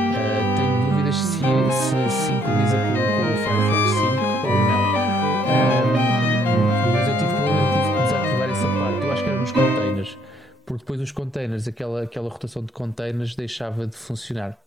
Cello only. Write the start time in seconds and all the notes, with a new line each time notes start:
0.39 G2
1.42 C3
2.45 G#2
3.47 G#2
4.46 G2
5.46 C3
6.46 G#2
7.46 G2
8.51 G2
9.55 C3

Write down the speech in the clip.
Uh, tenho dúvidas hum. se, se sincroniza com, com, o Firefox Sync ou não. Um, mas eu tive problemas e tive que desativar essa parte. Eu acho que era nos containers, porque depois os containers, aquela, aquela rotação de containers deixava de funcionar.